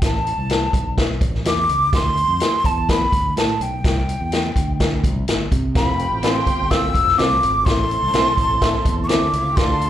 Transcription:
0.02 0.32 A1 loud
0.02 0.95 A5 medium
0.02 kick loud
0.02 snare loud
0.02 closed hi-hat loud
0.27 closed hi-hat medium
0.38 0.68 C2 medium
0.50 snare loud
0.50 closed hi-hat medium
0.73 1.14 B1 medium
0.73 kick medium
0.73 closed hi-hat medium
0.98 kick medium
0.98 snare loud
0.98 closed hi-hat medium
1.21 1.42 A1 loud
1.21 kick medium
1.21 closed hi-hat medium
1.35 snare soft
1.45 1.65 E2 medium
1.45 1.91 D6 loud
1.45 snare loud
1.45 closed hi-hat loud
1.69 1.89 C#2 medium
1.69 closed hi-hat medium
1.93 2.23 D2 medium
1.93 2.67 C6 loud
1.93 kick loud
1.93 snare loud
1.93 closed hi-hat loud
2.17 closed hi-hat medium
2.28 2.39 F2 medium
2.40 snare loud
2.40 closed hi-hat medium
2.52 muted fingered electric bass stroke soft
2.64 3.05 E2 medium
2.64 2.92 A5 medium
2.64 kick medium
2.64 closed hi-hat medium
2.89 3.37 B5 loud
2.89 kick medium
2.89 snare loud
2.89 closed hi-hat medium
3.12 3.33 D2 loud
3.12 kick medium
3.12 closed hi-hat medium
3.36 3.57 A2 medium
3.36 3.64 A5 medium
3.36 snare loud
3.36 closed hi-hat medium
3.60 3.80 B1 medium
3.60 5.05 G5 medium
3.60 closed hi-hat medium
3.84 4.15 C2 loud
3.84 kick loud
3.84 snare loud
3.84 closed hi-hat loud
4.09 closed hi-hat medium
4.21 4.51 E2 medium
4.32 snare loud
4.32 closed hi-hat medium
4.56 5.05 D2 loud
4.56 kick medium
4.56 closed hi-hat medium
4.80 kick medium
4.80 snare loud
4.80 closed hi-hat medium
5.03 5.24 C2 medium
5.03 kick medium
5.03 closed hi-hat medium
5.28 5.48 G1 medium
5.28 snare loud
5.28 closed hi-hat loud
5.52 5.77 C3 medium
5.52 kick medium
5.52 closed hi-hat medium
5.74 6.06 F1 loud
5.74 7.65 A3 medium
5.74 6.02 C4 medium
5.74 9.54 C4 medium
5.74 7.65 F4 medium
5.74 7.39 G4 medium
5.74 6.02 A4 medium
5.74 6.02 F5 medium
5.74 7.39 G5 loud
5.74 6.20 B5 loud
5.74 kick loud
5.74 snare loud
5.74 closed hi-hat medium
5.99 closed hi-hat medium
6.12 6.42 A1 medium
6.23 6.50 C4 medium
6.23 6.33 C4 medium
6.23 6.34 F4 medium
6.23 6.50 A4 medium
6.23 6.34 A4 medium
6.23 6.34 C5 medium
6.23 6.50 F5 medium
6.23 6.72 C6 loud
6.23 snare loud
6.23 closed hi-hat loud
6.47 6.87 G1 medium
6.47 kick medium
6.47 closed hi-hat medium
6.71 6.98 C4 medium
6.71 6.98 A4 medium
6.71 6.98 F5 medium
6.71 7.20 E6 loud
6.71 kick medium
6.71 snare loud
6.71 closed hi-hat medium
6.94 7.15 F1 medium
6.94 kick medium
6.94 closed hi-hat medium
7.08 snare soft
7.18 7.39 C2 medium
7.18 7.45 C4 medium
7.18 7.29 C4 medium
7.18 7.29 F4 medium
7.18 7.45 A4 medium
7.18 7.30 A4 medium
7.18 7.30 C5 medium
7.18 7.45 F5 medium
7.18 7.67 D6 loud
7.18 snare loud
7.18 closed hi-hat medium
7.43 7.63 G#1 medium
7.43 closed hi-hat medium
7.65 7.97 A1 loud
7.65 9.89 A3 medium
7.65 7.93 C4 medium
7.65 9.56 E4 medium
7.65 9.01 A4 medium
7.65 7.93 A4 medium
7.65 7.93 E5 medium
7.65 9.01 A5 medium
7.65 9.02 C6 loud
7.65 kick loud
7.65 snare loud
7.65 closed hi-hat loud
7.91 closed hi-hat medium
8.02 8.12 C2 medium
8.14 8.34 B1 medium
8.14 8.24 C4 medium
8.14 8.41 C4 medium
8.14 8.25 E4 medium
8.14 8.41 A4 medium
8.14 8.25 A4 medium
8.14 8.25 C5 medium
8.14 8.41 E5 medium
8.14 snare loud
8.14 closed hi-hat medium
8.37 8.78 A1 medium
8.37 kick medium
8.37 closed hi-hat medium
8.61 8.88 C4 medium
8.61 8.88 A4 medium
8.61 8.89 E5 loud
8.61 kick medium
8.61 snare loud
8.61 closed hi-hat medium
8.85 9.09 E2 medium
8.85 kick medium
8.85 closed hi-hat medium
9.04 9.09 C#6 medium
9.04 9.58 D6 loud
9.09 9.30 D2 medium
9.09 9.18 B3 medium
9.09 9.20 C4 medium
9.09 9.36 C4 medium
9.09 9.20 E4 medium
9.09 9.36 A4 medium
9.09 9.20 A4 medium
9.09 9.18 B4 medium
9.09 9.21 C5 loud
9.09 9.36 E5 medium
9.09 snare loud
9.09 closed hi-hat loud
9.18 9.26 C4 medium
9.18 9.26 C5 medium
9.25 9.34 D4 medium
9.25 9.33 D5 medium
9.33 9.54 C#2 medium
9.33 9.42 E4 medium
9.33 9.42 E5 medium
9.33 closed hi-hat medium
9.42 9.50 F4 medium
9.42 9.50 F5 medium
9.51 9.58 G4 medium
9.51 9.58 G5 medium
9.56 9.88 D2 loud
9.56 9.84 D4 medium
9.56 9.89 D4 medium
9.56 9.89 F4 medium
9.56 9.84 A4 medium
9.56 9.89 A4 loud
9.56 9.84 F5 medium
9.56 9.89 A5 loud
9.56 9.89 C6 loud
9.56 kick loud
9.56 snare loud
9.56 closed hi-hat loud
9.81 closed hi-hat medium

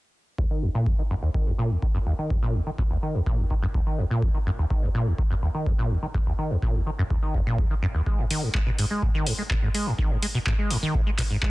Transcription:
0.38 0.45 D#2 medium
0.38 kick loud
0.51 0.64 D#3 medium
0.62 0.69 D#2 loud
0.75 0.88 A#2 medium
0.86 0.93 D#2 medium
0.86 kick loud
0.99 1.02 D#3 medium
1.10 1.14 F#2 loud
1.23 1.29 D#2 medium
1.34 1.48 D#3 medium
1.34 kick loud
1.47 1.53 D#2 medium
1.58 1.72 A#2 medium
1.70 1.77 D#2 medium
1.82 1.86 D#3 medium
1.82 kick loud
1.95 1.98 F#2 medium
2.06 2.13 D#2 medium
2.19 2.32 D#3 medium
2.30 2.37 D#2 loud
2.30 kick loud
2.43 2.56 A#2 loud
2.54 2.61 D#2 medium
2.67 2.70 D#3 medium
2.78 2.82 F#2 medium
2.78 kick loud
2.91 2.97 D#2 medium
3.02 3.16 D#3 medium
3.15 3.21 D#2 loud
3.26 3.40 A#2 loud
3.26 kick loud
3.38 3.45 D#2 medium
3.50 3.54 D#3 medium
3.50 kick medium
3.62 3.66 F#2 loud
3.74 3.81 D#2 medium
3.74 kick loud
3.86 4.00 D#3 medium
3.98 4.05 D#2 loud
4.10 4.24 A#2 loud
4.22 4.29 D#2 medium
4.22 kick loud
4.34 4.38 D#3 medium
4.46 4.50 F#2 loud
4.58 4.65 D#2 medium
4.70 4.84 D#3 medium
4.70 kick loud
4.83 4.89 D#2 loud
4.94 5.08 A#2 loud
5.06 5.13 D#2 medium
5.18 5.22 D#3 medium
5.18 kick loud
5.31 5.34 F#2 loud
5.42 5.49 D#2 medium
5.55 5.68 D#3 medium
5.66 5.73 D#2 medium
5.66 kick loud
5.78 5.92 A#2 loud
5.90 5.97 D#2 medium
6.03 6.06 D#3 medium
6.14 6.18 F#2 loud
6.14 kick loud
6.27 6.33 D#2 medium
6.38 6.52 D#3 medium
6.50 6.57 D#2 loud
6.62 6.76 A#2 medium
6.62 kick loud
6.75 6.81 D#2 medium
6.86 6.90 D#3 medium
6.98 7.02 F#2 loud
7.10 7.17 D#2 medium
7.10 kick loud
7.22 7.36 D#3 medium
7.34 7.41 D#2 medium
7.34 kick medium
7.46 7.60 A#2 medium
7.58 7.65 D#2 medium
7.58 kick loud
7.70 7.74 D#3 medium
7.82 7.86 F#2 loud
7.95 8.01 D#2 medium
8.06 8.20 G#3 medium
8.06 kick loud
8.19 8.25 G#2 loud
8.30 8.44 D#3 loud
8.30 open hi-hat medium
8.43 8.49 G#2 medium
8.54 8.58 G#3 medium
8.54 kick loud
8.54 clap loud
8.67 8.71 B2 medium
8.78 8.85 G#2 medium
8.78 open hi-hat medium
8.91 9.04 G#3 medium
9.02 9.09 G#2 loud
9.02 kick loud
9.14 9.28 D#3 loud
9.26 9.33 G#2 medium
9.26 open hi-hat loud
9.38 9.42 G#3 medium
9.50 9.54 B2 medium
9.50 kick loud
9.50 clap loud
9.62 9.69 G#2 medium
9.74 9.88 G#3 medium
9.74 open hi-hat medium
9.86 9.93 G#2 loud
9.98 10.12 D#3 loud
9.98 kick loud
10.11 10.17 G#2 medium
10.22 10.26 G#3 medium
10.22 open hi-hat medium
10.35 10.38 B2 loud
10.46 10.53 G#2 medium
10.46 kick loud
10.46 clap loud
10.59 10.72 G#3 medium
10.70 10.77 G#2 loud
10.70 open hi-hat medium
10.82 10.96 D#3 loud
10.94 11.01 G#2 medium
10.94 kick loud
11.07 11.10 G#3 medium
11.18 11.22 B2 loud
11.18 kick medium
11.18 clap medium
11.18 open hi-hat loud
11.30 11.37 G#2 medium
11.42 11.50 G#3 medium
11.42 kick loud
11.42 clap loud

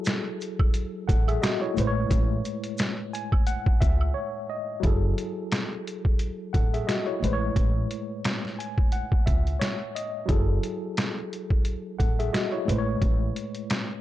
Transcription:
0.00 1.71 F#3 medium
0.00 1.04 E4 medium
0.00 1.06 G#4 medium
0.00 1.07 A4 medium
0.05 snare loud
0.05 closed hi-hat loud
0.05 maracas medium
0.41 closed hi-hat medium
0.41 maracas soft
0.59 kick loud
0.59 high woodblock medium
0.74 closed hi-hat medium
0.74 maracas medium
1.08 1.36 A1 medium
1.08 1.27 A4 medium
1.08 1.26 F#5 medium
1.08 kick loud
1.08 closed hi-hat medium
1.08 maracas medium
1.28 1.42 G#4 medium
1.28 1.42 E5 medium
1.28 closed hi-hat soft
1.28 high woodblock medium
1.42 1.61 F#4 medium
1.42 1.61 D#5 medium
1.42 snare loud
1.42 closed hi-hat loud
1.42 maracas medium
1.61 1.94 E4 medium
1.61 1.86 C#5 medium
1.74 2.04 A1 loud
1.74 4.44 A2 medium
1.74 4.45 G#3 medium
1.74 maracas soft
1.78 4.46 B4 medium
1.78 1.86 C5 medium
1.78 closed hi-hat medium
1.87 4.13 C#5 medium
2.11 2.38 A1 loud
2.11 kick loud
2.11 closed hi-hat medium
2.11 maracas medium
2.45 closed hi-hat medium
2.45 maracas medium
2.64 closed hi-hat medium
2.78 snare loud
2.78 closed hi-hat medium
2.78 maracas medium
3.13 3.45 G#5 medium
3.13 closed hi-hat medium
3.13 maracas soft
3.32 kick medium
3.32 high woodblock medium
3.47 3.79 F#5 medium
3.47 closed hi-hat medium
3.47 maracas medium
3.66 kick loud
3.81 4.09 C#2 medium
3.81 4.13 E5 medium
3.81 kick loud
3.81 closed hi-hat medium
3.81 maracas medium
4.01 high woodblock medium
4.14 4.46 C#5 medium
4.50 4.81 D#5 medium
4.80 5.11 F#1 loud
4.80 7.16 F#3 medium
4.80 6.50 E4 medium
4.80 kick loud
4.80 closed hi-hat medium
4.84 6.51 G#4 medium
4.84 6.52 A4 medium
5.18 closed hi-hat medium
5.52 snare loud
5.52 closed hi-hat medium
5.87 closed hi-hat medium
6.05 kick medium
6.19 closed hi-hat medium
6.53 6.82 A1 medium
6.53 6.72 A4 medium
6.53 6.72 F#5 medium
6.53 kick loud
6.53 closed hi-hat medium
6.74 6.88 G#4 medium
6.74 6.87 E5 medium
6.74 closed hi-hat soft
6.87 7.06 F#4 medium
6.87 7.06 D#5 medium
6.87 snare loud
6.87 closed hi-hat loud
7.06 7.40 E4 medium
7.06 7.32 C#5 medium
7.20 7.50 A1 loud
7.20 9.90 A2 medium
7.20 9.91 G#3 medium
7.24 9.92 B4 medium
7.24 7.32 C5 medium
7.24 closed hi-hat medium
7.33 9.58 C#5 medium
7.56 7.84 A1 loud
7.56 kick loud
7.56 closed hi-hat medium
7.91 closed hi-hat medium
8.24 snare loud
8.24 closed hi-hat medium
8.45 snare soft
8.59 8.90 G#5 medium
8.59 closed hi-hat medium
8.78 kick loud
8.92 9.24 F#5 medium
8.92 closed hi-hat medium
9.12 kick loud
9.26 9.54 C#2 medium
9.26 9.58 E5 medium
9.26 kick loud
9.26 closed hi-hat medium
9.47 closed hi-hat soft
9.59 9.92 C#5 medium
9.59 snare loud
9.59 closed hi-hat loud
9.95 10.27 D#5 medium
9.95 closed hi-hat medium
10.26 10.56 F#1 loud
10.26 12.62 F#3 medium
10.26 11.95 E4 medium
10.26 kick loud
10.26 closed hi-hat medium
10.30 11.96 G#4 medium
10.30 11.98 A4 medium
10.63 closed hi-hat medium
10.97 snare loud
10.97 closed hi-hat medium
11.33 closed hi-hat medium
11.50 kick medium
11.65 closed hi-hat medium
11.99 12.27 A1 medium
11.99 12.18 A4 medium
11.99 12.17 F#5 medium
11.99 kick medium
11.99 closed hi-hat medium
12.19 12.33 G#4 medium
12.19 12.33 E5 medium
12.19 closed hi-hat soft
12.33 12.52 F#4 medium
12.33 12.52 D#5 medium
12.33 snare loud
12.33 closed hi-hat loud
12.52 12.85 E4 medium
12.52 12.77 C#5 medium
12.65 12.95 A1 loud
12.65 14.00 A2 medium
12.65 14.00 G#3 medium
12.69 14.00 B4 medium
12.69 12.77 C5 medium
12.69 closed hi-hat medium
12.78 14.00 C#5 medium
13.02 13.29 A1 loud
13.02 kick loud
13.02 closed hi-hat medium
13.36 closed hi-hat medium
13.55 closed hi-hat medium
13.70 snare loud
13.70 closed hi-hat medium

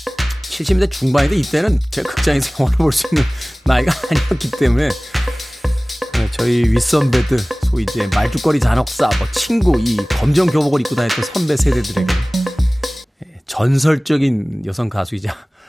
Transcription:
0.07 cross-stick medium
0.07 tambourine soft
0.19 kick loud
0.19 clap loud
0.19 tambourine soft
0.32 tambourine soft
0.44 open hi-hat loud
0.44 tambourine medium
0.57 tambourine soft
0.69 kick loud
0.69 tambourine soft
0.82 tambourine soft
0.93 open hi-hat loud
0.93 tambourine medium
1.06 tambourine soft
1.18 kick loud
1.18 clap loud
1.18 tambourine soft
1.31 tambourine soft
1.43 open hi-hat loud
1.43 tambourine medium
1.56 tambourine soft
1.68 kick loud
1.68 tambourine soft
1.81 tambourine soft
1.93 open hi-hat loud
1.93 tambourine medium
2.05 cross-stick medium
2.05 tambourine soft
2.17 kick loud
2.17 clap loud
2.17 tambourine soft
2.30 tambourine soft
2.42 open hi-hat loud
2.42 tambourine medium
2.55 tambourine soft
2.67 kick loud
2.67 tambourine soft
2.80 tambourine soft
2.92 open hi-hat loud
2.92 tambourine medium
3.04 cross-stick medium
3.04 tambourine soft
3.17 kick loud
3.17 clap loud
3.17 tambourine soft
3.29 tambourine soft
3.41 open hi-hat loud
3.41 tambourine medium
3.54 tambourine soft
3.66 kick loud
3.66 tambourine soft
3.79 cross-stick medium
3.79 tambourine soft
3.91 open hi-hat loud
3.91 tambourine medium
4.04 cross-stick medium
4.04 tambourine soft
4.16 kick loud
4.16 cross-stick medium
4.16 clap loud
4.16 tambourine soft
4.29 tambourine soft
4.41 open hi-hat loud
4.41 tambourine medium
4.53 cross-stick medium
4.53 tambourine soft
4.65 kick loud
4.65 tambourine soft
4.78 tambourine soft
4.90 cross-stick medium
4.90 open hi-hat loud
4.90 tambourine medium
5.03 tambourine soft
5.15 kick loud
5.15 clap loud
5.15 tambourine soft
5.28 cross-stick medium
5.28 tambourine soft
5.40 open hi-hat loud
5.40 tambourine medium
5.53 tambourine soft
5.64 kick loud
5.64 cross-stick medium
5.64 tambourine soft
5.78 tambourine soft
5.89 open hi-hat loud
5.89 tambourine medium
6.02 cross-stick medium
6.02 tambourine soft
6.14 kick medium
6.14 clap loud
6.14 tambourine soft
6.27 tambourine soft
6.39 cross-stick medium
6.39 open hi-hat loud
6.39 tambourine medium
6.52 tambourine soft
6.64 kick loud
6.64 tambourine soft
6.76 cross-stick medium
6.76 tambourine soft
6.89 open hi-hat loud
6.89 tambourine medium
7.01 cross-stick medium
7.01 tambourine soft
7.13 kick loud
7.13 cross-stick medium
7.13 clap loud
7.13 tambourine soft
7.26 tambourine soft
7.38 open hi-hat medium
7.38 tambourine medium
7.51 cross-stick medium
7.51 tambourine soft
7.63 kick loud
7.63 tambourine soft
7.76 tambourine soft
7.88 cross-stick medium
7.88 open hi-hat loud
7.88 tambourine medium
8.00 cross-stick medium
8.00 tambourine soft
8.12 kick medium
8.12 clap loud
8.12 tambourine soft
8.25 cross-stick medium
8.25 tambourine soft
8.37 open hi-hat loud
8.37 tambourine medium
8.50 tambourine soft
8.62 kick loud
8.62 cross-stick medium
8.62 tambourine soft
8.75 tambourine soft
8.87 open hi-hat medium
8.87 tambourine medium
8.99 cross-stick medium
8.99 tambourine soft
9.12 kick loud
9.12 clap loud
9.12 tambourine soft
9.25 tambourine soft
9.36 cross-stick medium
9.36 open hi-hat loud
9.36 tambourine medium
9.49 tambourine soft
9.61 kick loud
9.61 tambourine soft
9.74 cross-stick medium
9.74 tambourine soft
9.86 open hi-hat loud
9.86 tambourine medium
9.98 cross-stick medium
9.98 tambourine soft
10.11 kick loud
10.11 cross-stick medium
10.11 clap loud
10.11 tambourine soft
10.24 tambourine soft
10.36 open hi-hat loud
10.36 tambourine medium
10.48 cross-stick medium
10.48 tambourine soft
10.61 tambourine soft
10.73 tambourine soft
10.85 cross-stick medium
10.85 open hi-hat loud
10.85 tambourine medium
10.98 cross-stick medium
10.98 tambourine soft
11.10 clap loud
11.10 tambourine soft
11.22 cross-stick medium
11.22 tambourine soft
11.35 open hi-hat loud
11.35 tambourine medium
11.48 tambourine soft
11.59 kick loud
11.59 crash loud
11.59 tambourine soft
11.72 cross-stick medium
11.72 tambourine soft
11.84 open hi-hat loud
11.84 tambourine medium
11.97 cross-stick medium
11.97 tambourine soft
11.97 low conga medium
12.09 kick loud
12.09 cross-stick medium
12.09 clap loud
12.09 tambourine soft
12.22 tambourine soft
12.34 open hi-hat loud
12.34 tambourine medium
12.34 low conga medium
12.46 cross-stick medium
12.46 tambourine soft
12.59 kick loud
12.59 tambourine soft
12.72 tambourine soft
12.84 cross-stick medium
12.84 open hi-hat loud
12.84 tambourine medium
12.97 tambourine soft

